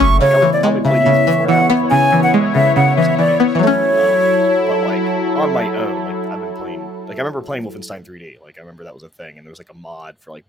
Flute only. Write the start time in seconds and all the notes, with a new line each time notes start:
0.00 C#6
0.21 C#5
0.53 D5
0.84 E5
1.49 F#5
1.91 G#5
2.23 F#5
2.55 E5
2.76 F#5
2.97 E5
3.18 D5
3.61 C#5